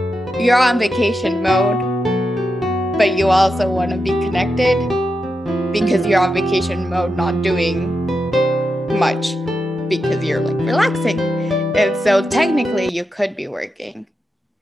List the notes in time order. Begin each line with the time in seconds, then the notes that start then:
Already playing: F#2 F#3 F#4 A4
0.13 F#4
0.27 B4
0.34 F#3 C5
0.92 F#2 B4
1.25 E4
1.48 B2 F#4
1.82 B3
2.05 F#3 A4
2.37 G4
2.62 F#2 F#4
2.94 E4
3.19 E2 E3 B3
3.52 B3
3.76 E3
4.09 B3 G4
4.33 B2 A4
4.65 B3 B4
4.90 F2 G4
5.23 C4
5.46 F3 E4
5.81 F4
6.03 C3 F4
6.37 G4
6.60 F2
6.95 F4
7.18 F3
7.50 A4
7.75 C3
8.09 B4
8.32 C3 E3 D4 G4 C5
8.88 E3 G4
9.46 G3 A4
9.78 D4
10.03 C3 G4
10.36 D4
10.59 E3
10.95 B4
11.17 G3 C5
11.51 D5
11.74 G3 B3 B4
12.06 B3
12.31 B3 G4
12.65 B4
12.86 G3